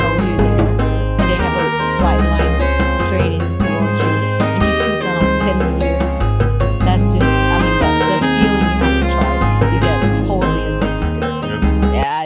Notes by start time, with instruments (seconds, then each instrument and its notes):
Already playing: upright bass G#1, cuban tres G#4, trumpet C5
0.18 steel-string acoustic guitar G#3 C4 F4, trumpet G#4, cuban tres C#5, cowbell, high conga
0.38 upright bass G#1, steel-string acoustic guitar C#3 F3 G#3 C4 F4, cuban tres G#4, cowbell, high bongo, high conga
0.58 low bongo, low conga
0.78 steel-string acoustic guitar D#3 G3 C4 D#4 G#4, cuban tres C4, cowbell, high conga
0.98 steel-string acoustic guitar C4 D#4 G#4, high conga
1.18 steel-string acoustic guitar D#3 G3 C4 D#4 G#4, cuban tres D#4, trumpet C5, cowbell, high conga
1.38 upright bass D#2, steel-string acoustic guitar C4 D#4 G#4, cuban tres G4, trumpet A#4, cowbell, high conga
1.59 muted steel-string acoustic guitar stroke, cowbell, high conga
1.79 steel-string acoustic guitar C4 D#4 G#4, cuban tres C5, high conga
1.99 upright bass C#2, steel-string acoustic guitar D#3 C4 D#4 G#4, trumpet G#4, cowbell, high conga
2.19 cuban tres G#4, trumpet D#5, cowbell, high conga
2.39 steel-string acoustic guitar C#3 F3 G#3 C4 F4, cowbell, high conga
2.59 steel-string acoustic guitar G#3 C4 F4, cuban tres C#4, trumpet C5, high conga
2.79 steel-string acoustic guitar C#3 F3 G#3 C4 F4, cowbell, high conga
2.99 upright bass F2, steel-string acoustic guitar G#3 C4 F4, cuban tres G#4, cowbell
3.19 muted steel-string acoustic guitar stroke, cowbell, high conga, low conga
3.39 steel-string acoustic guitar G#3 C4 F4, cuban tres C#5, cowbell, high conga
3.59 upright bass G#2, steel-string acoustic guitar C#3 F3 G#3 C4 F4, cuban tres G#4, trumpet C#5, cowbell, high conga
3.80 trumpet C5, high conga
4.00 steel-string acoustic guitar D#3 G3 C4 D#4 G#4, cuban tres C4, cowbell
4.20 steel-string acoustic guitar C4 D#4 G#4, high conga
4.40 steel-string acoustic guitar D#3 G3 C4 D#4 G#4, cuban tres D#4, trumpet A#4, cowbell, high conga
4.60 upright bass D#2, steel-string acoustic guitar C4 D#4 G#4, cuban tres G4, trumpet D#5, cowbell, high conga
4.80 muted steel-string acoustic guitar stroke, cowbell, high conga
5.00 steel-string acoustic guitar C4 D#4 G#4, cuban tres C5, trumpet C5, high conga
5.20 upright bass C#2, steel-string acoustic guitar D#3 C4 D#4 G#4, cowbell, high conga
5.40 cuban tres G#4, cowbell, high conga
5.60 steel-string acoustic guitar C#3 F3 G#3 C4 F4, cowbell, high conga
5.80 steel-string acoustic guitar G#3 C4 F4, cuban tres C#4, high conga
6.00 steel-string acoustic guitar C#3 F3 G#3 C4 F4, cowbell, high conga
6.20 upright bass G#1, steel-string acoustic guitar G#3 C4 F4, cuban tres G#4, cowbell
6.40 muted steel-string acoustic guitar stroke, cowbell, high conga, low conga
6.60 steel-string acoustic guitar G#3 C4 F4, cuban tres C#5, cowbell, high conga, low conga
6.80 upright bass G#1, steel-string acoustic guitar C#3 F3 G#3 C4 F4, cuban tres G#4, cowbell, high conga
7.01 high conga
7.20 steel-string acoustic guitar D#3 C4 D#4, cuban tres C4, trumpet G4, cowbell
7.41 high conga
7.60 steel-string acoustic guitar D#3 C4 D#4 G#4, cuban tres D#4, trumpet C5, cowbell, high conga
7.81 upright bass D#2, nylon-string guitar D#4, trumpet A#4, cowbell, high conga
8.01 cuban tres C4, muted steel-string acoustic guitar stroke, cowbell, high conga
8.21 steel-string acoustic guitar C4 D#4 G#4, cuban tres D#4, trumpet G#4, high conga
8.41 upright bass C#2, steel-string acoustic guitar D#3 G3 C4 D#4 G#4, cowbell, high conga
8.61 steel-string acoustic guitar C4 D#4, cuban tres G#4, cowbell, high conga
8.81 steel-string acoustic guitar C#3 F3 G#3 C4 F4, trumpet G4, cowbell, high conga
9.01 nylon-string guitar G#3, trumpet F4, cuban tres C5, high conga
9.21 steel-string acoustic guitar C#3 F3 G#3 C4 F4, cowbell, high conga
9.41 upright bass G#1, cuban tres G#4, cowbell
9.61 nylon-string guitar C#4, trumpet A#4, muted steel-string acoustic guitar stroke, cowbell, high conga, low conga
9.81 steel-string acoustic guitar G#3 C4 F4, trumpet G#4, cuban tres C5, cowbell, high conga, low conga
10.01 upright bass G#1, steel-string acoustic guitar C#3 F3 G#3 C4 F4, cuban tres G#4, cowbell, high conga
10.21 steel-string acoustic guitar G#3 C4 F4
10.41 steel-string acoustic guitar D#3 C4 D#4 G#4, cuban tres C4, cowbell, high conga
10.62 high conga
10.81 steel-string acoustic guitar D#3 C4 D#4 G#4, cuban tres D#4, cowbell, high conga
11.02 upright bass D#2, cowbell, high conga
11.22 cuban tres C4, muted steel-string acoustic guitar stroke, cowbell, high conga
11.42 steel-string acoustic guitar C4 D#4 G#4, cuban tres D#4, high conga
11.61 upright bass C#2, steel-string acoustic guitar D#3 G3 C4 D#4 G#4, cowbell, high conga
11.82 steel-string acoustic guitar C4 D#4 G#4, cuban tres G#4, cowbell, high conga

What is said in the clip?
know you're there and they have a flight line straight in towards you and you shoot them on 10 meters that's just i mean the the feeling you have to try it you Yeah. get totally addicted to it Yeah. yeah